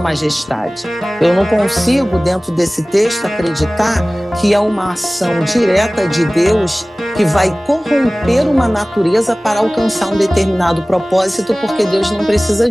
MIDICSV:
0, 0, Header, 1, 4, 480
1, 0, Start_track
1, 0, Tempo, 367422
1, 866, Time_signature, 3, 2, 24, 8
1, 3741, Tempo, 359497
1, 8541, Tempo, 351083
1, 12861, Tempo, 342857
1, 17129, End_track
2, 0, Start_track
2, 0, Title_t, "Sitar"
2, 0, Program_c, 0, 104
2, 0, Note_on_c, 0, 65, 36
2, 142, Note_off_c, 0, 65, 0
2, 161, Note_on_c, 0, 65, 32
2, 377, Note_off_c, 0, 65, 0
2, 875, Note_on_c, 0, 65, 37
2, 1096, Note_off_c, 0, 65, 0
2, 1100, Note_on_c, 0, 58, 91
2, 1315, Note_off_c, 0, 58, 0
2, 1320, Note_on_c, 0, 56, 94
2, 1576, Note_off_c, 0, 56, 0
2, 1581, Note_on_c, 0, 58, 82
2, 1828, Note_off_c, 0, 58, 0
2, 1833, Note_on_c, 0, 56, 83
2, 2063, Note_off_c, 0, 56, 0
2, 2068, Note_on_c, 0, 58, 98
2, 2307, Note_on_c, 0, 53, 73
2, 2316, Note_off_c, 0, 58, 0
2, 2548, Note_on_c, 0, 65, 35
2, 2770, Note_off_c, 0, 65, 0
2, 2792, Note_on_c, 0, 65, 33
2, 2975, Note_off_c, 0, 53, 0
2, 3012, Note_off_c, 0, 65, 0
2, 3760, Note_on_c, 0, 65, 34
2, 3977, Note_off_c, 0, 65, 0
2, 3987, Note_on_c, 0, 58, 89
2, 4211, Note_off_c, 0, 58, 0
2, 4249, Note_on_c, 0, 56, 90
2, 4475, Note_off_c, 0, 56, 0
2, 4481, Note_on_c, 0, 58, 77
2, 4724, Note_off_c, 0, 58, 0
2, 4743, Note_on_c, 0, 56, 78
2, 4975, Note_off_c, 0, 56, 0
2, 4982, Note_on_c, 0, 58, 89
2, 5093, Note_off_c, 0, 58, 0
2, 5099, Note_on_c, 0, 56, 53
2, 5186, Note_off_c, 0, 56, 0
2, 5238, Note_on_c, 0, 53, 69
2, 5693, Note_on_c, 0, 65, 35
2, 5889, Note_off_c, 0, 53, 0
2, 5892, Note_off_c, 0, 65, 0
2, 5908, Note_on_c, 0, 65, 34
2, 6135, Note_off_c, 0, 65, 0
2, 6160, Note_on_c, 0, 65, 37
2, 6381, Note_off_c, 0, 65, 0
2, 6396, Note_on_c, 0, 65, 36
2, 6619, Note_off_c, 0, 65, 0
2, 6641, Note_on_c, 0, 65, 39
2, 6861, Note_off_c, 0, 65, 0
2, 6909, Note_on_c, 0, 58, 91
2, 7130, Note_off_c, 0, 58, 0
2, 7135, Note_on_c, 0, 56, 93
2, 7365, Note_off_c, 0, 56, 0
2, 7370, Note_on_c, 0, 58, 89
2, 7607, Note_off_c, 0, 58, 0
2, 7616, Note_on_c, 0, 56, 92
2, 7832, Note_off_c, 0, 56, 0
2, 7837, Note_on_c, 0, 58, 82
2, 8044, Note_off_c, 0, 58, 0
2, 8060, Note_on_c, 0, 58, 90
2, 8308, Note_off_c, 0, 58, 0
2, 8319, Note_on_c, 0, 56, 89
2, 8544, Note_on_c, 0, 53, 63
2, 8556, Note_off_c, 0, 56, 0
2, 8769, Note_off_c, 0, 53, 0
2, 9014, Note_on_c, 0, 65, 39
2, 9245, Note_off_c, 0, 65, 0
2, 9258, Note_on_c, 0, 58, 99
2, 9486, Note_off_c, 0, 58, 0
2, 9491, Note_on_c, 0, 56, 93
2, 9749, Note_off_c, 0, 56, 0
2, 9756, Note_on_c, 0, 53, 65
2, 9973, Note_on_c, 0, 65, 37
2, 9978, Note_off_c, 0, 53, 0
2, 10205, Note_off_c, 0, 65, 0
2, 10229, Note_on_c, 0, 65, 35
2, 10453, Note_on_c, 0, 58, 96
2, 10454, Note_off_c, 0, 65, 0
2, 10710, Note_off_c, 0, 58, 0
2, 10720, Note_on_c, 0, 56, 90
2, 10933, Note_on_c, 0, 65, 34
2, 10964, Note_off_c, 0, 56, 0
2, 10981, Note_on_c, 0, 53, 78
2, 11160, Note_off_c, 0, 65, 0
2, 11177, Note_on_c, 0, 65, 37
2, 11406, Note_off_c, 0, 65, 0
2, 11429, Note_on_c, 0, 65, 36
2, 11635, Note_off_c, 0, 53, 0
2, 11652, Note_off_c, 0, 65, 0
2, 11688, Note_on_c, 0, 65, 36
2, 11902, Note_off_c, 0, 65, 0
2, 12136, Note_on_c, 0, 65, 36
2, 12363, Note_off_c, 0, 65, 0
2, 12393, Note_on_c, 0, 65, 36
2, 12610, Note_off_c, 0, 65, 0
2, 12625, Note_on_c, 0, 61, 77
2, 12864, Note_off_c, 0, 61, 0
2, 12870, Note_on_c, 0, 63, 75
2, 13071, Note_off_c, 0, 63, 0
2, 13077, Note_on_c, 0, 65, 88
2, 13308, Note_off_c, 0, 65, 0
2, 13325, Note_on_c, 0, 65, 95
2, 13546, Note_off_c, 0, 65, 0
2, 13551, Note_on_c, 0, 63, 90
2, 13784, Note_off_c, 0, 63, 0
2, 13789, Note_on_c, 0, 65, 83
2, 14307, Note_off_c, 0, 65, 0
2, 14324, Note_on_c, 0, 65, 36
2, 14542, Note_off_c, 0, 65, 0
2, 14764, Note_on_c, 0, 65, 37
2, 15001, Note_off_c, 0, 65, 0
2, 15026, Note_on_c, 0, 65, 37
2, 15249, Note_off_c, 0, 65, 0
2, 15266, Note_on_c, 0, 65, 39
2, 15492, Note_off_c, 0, 65, 0
2, 15511, Note_on_c, 0, 61, 78
2, 15749, Note_off_c, 0, 61, 0
2, 15754, Note_on_c, 0, 63, 83
2, 15961, Note_off_c, 0, 63, 0
2, 15966, Note_on_c, 0, 65, 89
2, 16200, Note_off_c, 0, 65, 0
2, 16217, Note_on_c, 0, 65, 95
2, 16454, Note_off_c, 0, 65, 0
2, 16460, Note_on_c, 0, 63, 91
2, 16701, Note_off_c, 0, 63, 0
2, 16707, Note_on_c, 0, 65, 88
2, 16936, Note_off_c, 0, 65, 0
2, 16953, Note_on_c, 0, 65, 35
2, 17129, Note_off_c, 0, 65, 0
2, 17129, End_track
3, 0, Start_track
3, 0, Title_t, "Tanpura"
3, 0, Program_c, 1, 104
3, 0, Note_on_c, 1, 41, 50
3, 0, Note_on_c, 1, 46, 57
3, 0, Note_on_c, 1, 53, 53
3, 135, Note_off_c, 1, 53, 0
3, 135, Note_on_c, 1, 53, 64
3, 828, Note_off_c, 1, 53, 0
3, 828, Note_on_c, 1, 53, 55
3, 1530, Note_off_c, 1, 41, 0
3, 1536, Note_on_c, 1, 41, 59
3, 2265, Note_off_c, 1, 46, 0
3, 2265, Note_on_c, 1, 46, 56
3, 2975, Note_off_c, 1, 53, 0
3, 2975, Note_on_c, 1, 53, 69
3, 3668, Note_off_c, 1, 53, 0
3, 3668, Note_on_c, 1, 53, 55
3, 4366, Note_off_c, 1, 41, 0
3, 4372, Note_on_c, 1, 41, 55
3, 5089, Note_off_c, 1, 46, 0
3, 5094, Note_on_c, 1, 46, 51
3, 5791, Note_off_c, 1, 53, 0
3, 5791, Note_on_c, 1, 53, 59
3, 6514, Note_off_c, 1, 53, 0
3, 6514, Note_on_c, 1, 53, 49
3, 7246, Note_off_c, 1, 41, 0
3, 7252, Note_on_c, 1, 41, 67
3, 7929, Note_off_c, 1, 46, 0
3, 7934, Note_on_c, 1, 46, 57
3, 8645, Note_off_c, 1, 53, 0
3, 8645, Note_on_c, 1, 53, 57
3, 9328, Note_off_c, 1, 53, 0
3, 9328, Note_on_c, 1, 53, 54
3, 10051, Note_off_c, 1, 41, 0
3, 10056, Note_on_c, 1, 41, 64
3, 10751, Note_off_c, 1, 46, 0
3, 10756, Note_on_c, 1, 46, 57
3, 10943, Note_off_c, 1, 46, 0
3, 10943, Note_on_c, 1, 46, 52
3, 11685, Note_off_c, 1, 53, 0
3, 11685, Note_on_c, 1, 53, 68
3, 12381, Note_off_c, 1, 53, 0
3, 12381, Note_on_c, 1, 53, 44
3, 13103, Note_off_c, 1, 41, 0
3, 13109, Note_on_c, 1, 41, 65
3, 13802, Note_off_c, 1, 46, 0
3, 13802, Note_on_c, 1, 46, 45
3, 14518, Note_off_c, 1, 53, 0
3, 14518, Note_on_c, 1, 53, 65
3, 15242, Note_off_c, 1, 53, 0
3, 15242, Note_on_c, 1, 53, 50
3, 15939, Note_off_c, 1, 41, 0
3, 15945, Note_on_c, 1, 41, 59
3, 16626, Note_off_c, 1, 46, 0
3, 16632, Note_on_c, 1, 46, 46
3, 17129, Note_off_c, 1, 41, 0
3, 17129, Note_off_c, 1, 46, 0
3, 17129, Note_off_c, 1, 53, 0
3, 17129, End_track
4, 0, Start_track
4, 0, Title_t, "Tabla"
4, 391, Note_on_c, 9, 62, 65
4, 514, Note_off_c, 9, 62, 0
4, 514, Note_on_c, 9, 62, 54
4, 632, Note_on_c, 9, 37, 59
4, 644, Note_off_c, 9, 62, 0
4, 749, Note_on_c, 9, 62, 57
4, 762, Note_off_c, 9, 37, 0
4, 856, Note_on_c, 9, 63, 75
4, 880, Note_off_c, 9, 62, 0
4, 987, Note_off_c, 9, 63, 0
4, 1349, Note_on_c, 9, 60, 69
4, 1479, Note_off_c, 9, 60, 0
4, 1825, Note_on_c, 9, 60, 68
4, 1825, Note_on_c, 9, 64, 61
4, 1956, Note_off_c, 9, 60, 0
4, 1956, Note_off_c, 9, 64, 0
4, 2060, Note_on_c, 9, 62, 62
4, 2190, Note_off_c, 9, 62, 0
4, 2305, Note_on_c, 9, 63, 97
4, 2305, Note_on_c, 9, 64, 93
4, 2436, Note_off_c, 9, 63, 0
4, 2436, Note_off_c, 9, 64, 0
4, 2780, Note_on_c, 9, 60, 66
4, 2780, Note_on_c, 9, 64, 65
4, 2911, Note_off_c, 9, 60, 0
4, 2911, Note_off_c, 9, 64, 0
4, 3250, Note_on_c, 9, 62, 64
4, 3370, Note_off_c, 9, 62, 0
4, 3370, Note_on_c, 9, 62, 55
4, 3490, Note_on_c, 9, 37, 62
4, 3501, Note_off_c, 9, 62, 0
4, 3621, Note_off_c, 9, 37, 0
4, 3622, Note_on_c, 9, 62, 57
4, 3727, Note_on_c, 9, 63, 76
4, 3753, Note_off_c, 9, 62, 0
4, 3860, Note_off_c, 9, 63, 0
4, 4218, Note_on_c, 9, 62, 76
4, 4345, Note_off_c, 9, 62, 0
4, 4345, Note_on_c, 9, 62, 56
4, 4474, Note_on_c, 9, 37, 56
4, 4478, Note_off_c, 9, 62, 0
4, 4599, Note_on_c, 9, 62, 62
4, 4607, Note_off_c, 9, 37, 0
4, 4713, Note_on_c, 9, 63, 70
4, 4713, Note_on_c, 9, 64, 64
4, 4733, Note_off_c, 9, 62, 0
4, 4847, Note_off_c, 9, 63, 0
4, 4847, Note_off_c, 9, 64, 0
4, 5197, Note_on_c, 9, 63, 96
4, 5197, Note_on_c, 9, 64, 84
4, 5331, Note_off_c, 9, 63, 0
4, 5331, Note_off_c, 9, 64, 0
4, 5687, Note_on_c, 9, 60, 82
4, 5687, Note_on_c, 9, 64, 72
4, 5821, Note_off_c, 9, 60, 0
4, 5821, Note_off_c, 9, 64, 0
4, 6166, Note_on_c, 9, 62, 67
4, 6286, Note_off_c, 9, 62, 0
4, 6286, Note_on_c, 9, 62, 59
4, 6400, Note_on_c, 9, 37, 62
4, 6419, Note_off_c, 9, 62, 0
4, 6532, Note_on_c, 9, 62, 61
4, 6534, Note_off_c, 9, 37, 0
4, 6646, Note_on_c, 9, 63, 83
4, 6665, Note_off_c, 9, 62, 0
4, 6780, Note_off_c, 9, 63, 0
4, 7119, Note_on_c, 9, 62, 84
4, 7243, Note_off_c, 9, 62, 0
4, 7243, Note_on_c, 9, 62, 59
4, 7362, Note_on_c, 9, 37, 60
4, 7377, Note_off_c, 9, 62, 0
4, 7491, Note_on_c, 9, 62, 57
4, 7495, Note_off_c, 9, 37, 0
4, 7606, Note_on_c, 9, 63, 65
4, 7606, Note_on_c, 9, 64, 64
4, 7624, Note_off_c, 9, 62, 0
4, 7739, Note_off_c, 9, 63, 0
4, 7739, Note_off_c, 9, 64, 0
4, 8082, Note_on_c, 9, 62, 76
4, 8216, Note_off_c, 9, 62, 0
4, 8310, Note_on_c, 9, 37, 71
4, 8444, Note_off_c, 9, 37, 0
4, 8545, Note_on_c, 9, 60, 97
4, 8545, Note_on_c, 9, 64, 82
4, 8682, Note_off_c, 9, 60, 0
4, 8682, Note_off_c, 9, 64, 0
4, 9263, Note_on_c, 9, 62, 81
4, 9400, Note_off_c, 9, 62, 0
4, 9502, Note_on_c, 9, 37, 78
4, 9638, Note_off_c, 9, 37, 0
4, 9739, Note_on_c, 9, 60, 88
4, 9739, Note_on_c, 9, 64, 92
4, 9876, Note_off_c, 9, 60, 0
4, 9876, Note_off_c, 9, 64, 0
4, 10467, Note_on_c, 9, 62, 74
4, 10604, Note_off_c, 9, 62, 0
4, 10711, Note_on_c, 9, 37, 77
4, 10848, Note_off_c, 9, 37, 0
4, 10955, Note_on_c, 9, 63, 93
4, 10955, Note_on_c, 9, 64, 90
4, 11091, Note_off_c, 9, 63, 0
4, 11091, Note_off_c, 9, 64, 0
4, 11435, Note_on_c, 9, 60, 77
4, 11435, Note_on_c, 9, 64, 65
4, 11572, Note_off_c, 9, 60, 0
4, 11572, Note_off_c, 9, 64, 0
4, 11910, Note_on_c, 9, 60, 73
4, 12047, Note_off_c, 9, 60, 0
4, 12387, Note_on_c, 9, 63, 76
4, 12524, Note_off_c, 9, 63, 0
4, 12862, Note_on_c, 9, 62, 73
4, 12992, Note_off_c, 9, 62, 0
4, 12992, Note_on_c, 9, 62, 53
4, 13105, Note_on_c, 9, 37, 61
4, 13132, Note_off_c, 9, 62, 0
4, 13226, Note_on_c, 9, 62, 55
4, 13245, Note_off_c, 9, 37, 0
4, 13353, Note_off_c, 9, 62, 0
4, 13353, Note_on_c, 9, 62, 71
4, 13473, Note_off_c, 9, 62, 0
4, 13473, Note_on_c, 9, 62, 51
4, 13596, Note_on_c, 9, 37, 56
4, 13613, Note_off_c, 9, 62, 0
4, 13714, Note_on_c, 9, 62, 57
4, 13736, Note_off_c, 9, 37, 0
4, 13830, Note_on_c, 9, 63, 108
4, 13830, Note_on_c, 9, 64, 90
4, 13854, Note_off_c, 9, 62, 0
4, 13970, Note_off_c, 9, 63, 0
4, 13970, Note_off_c, 9, 64, 0
4, 14313, Note_on_c, 9, 60, 76
4, 14313, Note_on_c, 9, 64, 68
4, 14453, Note_off_c, 9, 60, 0
4, 14453, Note_off_c, 9, 64, 0
4, 14794, Note_on_c, 9, 60, 62
4, 14934, Note_off_c, 9, 60, 0
4, 15275, Note_on_c, 9, 63, 76
4, 15415, Note_off_c, 9, 63, 0
4, 15754, Note_on_c, 9, 60, 75
4, 15894, Note_off_c, 9, 60, 0
4, 16236, Note_on_c, 9, 60, 72
4, 16236, Note_on_c, 9, 64, 57
4, 16376, Note_off_c, 9, 60, 0
4, 16376, Note_off_c, 9, 64, 0
4, 16474, Note_on_c, 9, 62, 59
4, 16614, Note_off_c, 9, 62, 0
4, 16698, Note_on_c, 9, 63, 93
4, 16698, Note_on_c, 9, 64, 90
4, 16838, Note_off_c, 9, 63, 0
4, 16838, Note_off_c, 9, 64, 0
4, 17129, End_track
0, 0, End_of_file